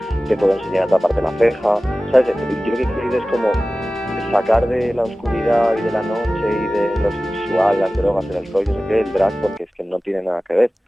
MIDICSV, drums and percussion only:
0, 0, Header, 1, 2, 480
1, 0, Start_track
1, 0, Key_signature, -1, "minor"
1, 0, Tempo, 488998
1, 108, Time_signature, 7, 3, 24, 8
1, 9398, End_track
2, 0, Start_track
2, 0, Title_t, "Drums"
2, 9, Note_on_c, 9, 38, 25
2, 104, Note_on_c, 9, 36, 83
2, 108, Note_off_c, 9, 38, 0
2, 203, Note_off_c, 9, 36, 0
2, 242, Note_on_c, 9, 38, 25
2, 340, Note_off_c, 9, 38, 0
2, 373, Note_on_c, 9, 38, 24
2, 471, Note_off_c, 9, 38, 0
2, 485, Note_on_c, 9, 38, 24
2, 583, Note_off_c, 9, 38, 0
2, 606, Note_on_c, 9, 38, 26
2, 704, Note_off_c, 9, 38, 0
2, 723, Note_on_c, 9, 38, 26
2, 821, Note_off_c, 9, 38, 0
2, 858, Note_on_c, 9, 38, 26
2, 957, Note_off_c, 9, 38, 0
2, 975, Note_on_c, 9, 38, 30
2, 1073, Note_off_c, 9, 38, 0
2, 1086, Note_on_c, 9, 36, 76
2, 1184, Note_off_c, 9, 36, 0
2, 1233, Note_on_c, 9, 38, 27
2, 1331, Note_off_c, 9, 38, 0
2, 1344, Note_on_c, 9, 38, 23
2, 1442, Note_off_c, 9, 38, 0
2, 1467, Note_on_c, 9, 38, 27
2, 1565, Note_off_c, 9, 38, 0
2, 1589, Note_on_c, 9, 38, 26
2, 1687, Note_off_c, 9, 38, 0
2, 1712, Note_on_c, 9, 38, 25
2, 1801, Note_on_c, 9, 36, 78
2, 1810, Note_off_c, 9, 38, 0
2, 1899, Note_off_c, 9, 36, 0
2, 2085, Note_on_c, 9, 38, 22
2, 2183, Note_off_c, 9, 38, 0
2, 2194, Note_on_c, 9, 38, 22
2, 2293, Note_off_c, 9, 38, 0
2, 2322, Note_on_c, 9, 38, 23
2, 2421, Note_off_c, 9, 38, 0
2, 2444, Note_on_c, 9, 38, 24
2, 2542, Note_off_c, 9, 38, 0
2, 2690, Note_on_c, 9, 38, 29
2, 2781, Note_on_c, 9, 36, 80
2, 2788, Note_off_c, 9, 38, 0
2, 2879, Note_off_c, 9, 36, 0
2, 3041, Note_on_c, 9, 38, 22
2, 3139, Note_off_c, 9, 38, 0
2, 3265, Note_on_c, 9, 38, 31
2, 3364, Note_off_c, 9, 38, 0
2, 3477, Note_on_c, 9, 36, 98
2, 3575, Note_off_c, 9, 36, 0
2, 3739, Note_on_c, 9, 38, 25
2, 3837, Note_off_c, 9, 38, 0
2, 3866, Note_on_c, 9, 38, 26
2, 3964, Note_off_c, 9, 38, 0
2, 3989, Note_on_c, 9, 38, 25
2, 4087, Note_off_c, 9, 38, 0
2, 4110, Note_on_c, 9, 38, 28
2, 4208, Note_off_c, 9, 38, 0
2, 4244, Note_on_c, 9, 38, 22
2, 4342, Note_off_c, 9, 38, 0
2, 4359, Note_on_c, 9, 38, 27
2, 4457, Note_off_c, 9, 38, 0
2, 4460, Note_on_c, 9, 36, 78
2, 4558, Note_off_c, 9, 36, 0
2, 4709, Note_on_c, 9, 38, 23
2, 4807, Note_off_c, 9, 38, 0
2, 4946, Note_on_c, 9, 38, 27
2, 5044, Note_off_c, 9, 38, 0
2, 5159, Note_on_c, 9, 36, 85
2, 5258, Note_off_c, 9, 36, 0
2, 5413, Note_on_c, 9, 38, 23
2, 5511, Note_off_c, 9, 38, 0
2, 5525, Note_on_c, 9, 38, 25
2, 5623, Note_off_c, 9, 38, 0
2, 5653, Note_on_c, 9, 38, 25
2, 5751, Note_off_c, 9, 38, 0
2, 5768, Note_on_c, 9, 38, 25
2, 5866, Note_off_c, 9, 38, 0
2, 5904, Note_on_c, 9, 38, 23
2, 6003, Note_off_c, 9, 38, 0
2, 6027, Note_on_c, 9, 38, 27
2, 6125, Note_off_c, 9, 38, 0
2, 6131, Note_on_c, 9, 36, 84
2, 6230, Note_off_c, 9, 36, 0
2, 6381, Note_on_c, 9, 38, 21
2, 6480, Note_off_c, 9, 38, 0
2, 6611, Note_on_c, 9, 38, 26
2, 6709, Note_off_c, 9, 38, 0
2, 6833, Note_on_c, 9, 36, 88
2, 6931, Note_off_c, 9, 36, 0
2, 6965, Note_on_c, 9, 38, 24
2, 7063, Note_off_c, 9, 38, 0
2, 7092, Note_on_c, 9, 38, 29
2, 7190, Note_off_c, 9, 38, 0
2, 7203, Note_on_c, 9, 38, 24
2, 7301, Note_off_c, 9, 38, 0
2, 7314, Note_on_c, 9, 38, 24
2, 7412, Note_off_c, 9, 38, 0
2, 7440, Note_on_c, 9, 38, 26
2, 7538, Note_off_c, 9, 38, 0
2, 7568, Note_on_c, 9, 38, 23
2, 7667, Note_off_c, 9, 38, 0
2, 7699, Note_on_c, 9, 38, 29
2, 7797, Note_off_c, 9, 38, 0
2, 7801, Note_on_c, 9, 36, 83
2, 7900, Note_off_c, 9, 36, 0
2, 8046, Note_on_c, 9, 38, 23
2, 8144, Note_off_c, 9, 38, 0
2, 8153, Note_on_c, 9, 38, 28
2, 8252, Note_off_c, 9, 38, 0
2, 8286, Note_on_c, 9, 38, 28
2, 8385, Note_off_c, 9, 38, 0
2, 8393, Note_on_c, 9, 38, 23
2, 8491, Note_off_c, 9, 38, 0
2, 8502, Note_on_c, 9, 36, 94
2, 8600, Note_off_c, 9, 36, 0
2, 8880, Note_on_c, 9, 38, 27
2, 8978, Note_off_c, 9, 38, 0
2, 8989, Note_on_c, 9, 38, 30
2, 9087, Note_off_c, 9, 38, 0
2, 9113, Note_on_c, 9, 38, 28
2, 9211, Note_off_c, 9, 38, 0
2, 9245, Note_on_c, 9, 38, 22
2, 9343, Note_off_c, 9, 38, 0
2, 9398, End_track
0, 0, End_of_file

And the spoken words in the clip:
te puedo enseñar a taparte la ceja, ¿sabes? Yo lo que he querido es como sacar de la oscuridad y de la noche y de lo sexual, las drogas, el alcohol y no sé qué, el drag, porque es que no tiene nada que ver.